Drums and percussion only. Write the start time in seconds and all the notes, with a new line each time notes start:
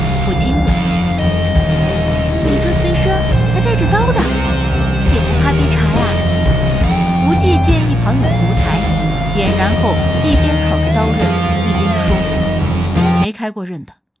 0.33 floor tom
0.50 floor tom
0.68 kick
1.20 floor tom
1.56 kick, floor tom
1.82 floor tom
2.08 mid tom
2.45 snare
2.70 floor tom
2.96 floor tom, mid tom
3.13 mid tom
3.31 kick, floor tom
3.83 floor tom
4.01 floor tom
4.19 snare
4.44 floor tom
4.71 floor tom
5.06 kick, floor tom
5.32 floor tom
5.58 floor tom, mid tom
5.94 snare, mid tom
6.19 floor tom
6.45 kick, floor tom, mid tom
6.63 mid tom
6.80 kick, floor tom
7.33 floor tom
7.51 floor tom
7.69 kick
8.21 floor tom
8.57 kick, floor tom
8.83 floor tom
9.10 mid tom
9.47 snare
9.71 floor tom
9.98 floor tom, mid tom
10.15 mid tom
10.32 kick, floor tom
10.84 floor tom
11.02 floor tom
11.21 snare
11.46 floor tom
11.72 floor tom
12.08 kick, floor tom
12.34 floor tom
12.60 floor tom, mid tom
12.95 snare, mid tom
13.22 floor tom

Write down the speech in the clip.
我惊愕：“你这随身还带着刀的，也不怕被查呀？”无忌见一旁有烛台，点燃后一边烤着刀刃，一边说：“没开过刃的，